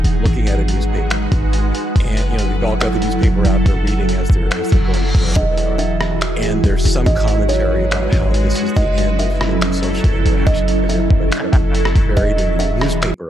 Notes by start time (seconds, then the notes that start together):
Already playing: E3 F#3 D#4 G#4 F#5
0.04 E1, closed hi-hat
0.25 G#1 G#3 D#4 F#4 B4 F#5, kick, closed hi-hat
0.47 closed hi-hat
0.68 closed hi-hat
1.10 finger snap, closed hi-hat
1.32 G#1, kick, closed hi-hat
1.53 closed hi-hat
1.75 closed hi-hat
1.96 F#1 F#3 E4 A4, kick, closed hi-hat
2.17 closed hi-hat
2.39 closed hi-hat
2.81 finger snap, closed hi-hat
3.02 closed hi-hat
3.23 F#1, kick, closed hi-hat
3.45 F#1, closed hi-hat
3.66 F#1, kick, closed hi-hat
3.87 closed hi-hat
4.09 closed hi-hat
4.30 F#1, kick
4.51 finger snap, closed hi-hat, reverse cymbal
4.72 F#1, kick, closed hi-hat
4.94 closed hi-hat
5.15 F#1, kick, closed hi-hat
5.36 E1 E3 F#3 E4 F#4 G#4 D#5, kick, closed hi-hat
5.57 closed hi-hat
5.78 E5, closed hi-hat
6.01 cross-stick
6.21 finger snap, closed hi-hat
6.42 closed hi-hat
6.64 E1, kick, closed hi-hat
6.85 E1, closed hi-hat
7.06 G#1 G#3 D#4 F#4 B4 D#5, kick, closed hi-hat
7.28 closed hi-hat
7.49 C#5, closed hi-hat
7.91 finger snap, closed hi-hat
8.13 G#1, kick, closed hi-hat
8.34 closed hi-hat
8.55 closed hi-hat
8.76 F#1 F#3 C#4 E4 A4 D#5, kick, closed hi-hat
8.98 closed hi-hat
9.19 E5, closed hi-hat
9.41 cross-stick
9.61 finger snap, closed hi-hat
9.83 closed hi-hat
10.04 F#1, kick, closed hi-hat
10.25 F#1, closed hi-hat
10.47 F#1 D#5, kick, closed hi-hat
10.68 closed hi-hat
10.89 E5, closed hi-hat
11.10 F#1, kick
11.32 finger snap, closed hi-hat
11.53 F#1, kick, closed hi-hat
11.75 closed hi-hat
11.85 cross-stick
11.95 F#1, kick, closed hi-hat
12.17 E1 E3 F#3 E4 F#4 G#4 D#5, kick, closed hi-hat
12.38 closed hi-hat
12.59 E5, closed hi-hat
12.81 cross-stick
13.02 finger snap, closed hi-hat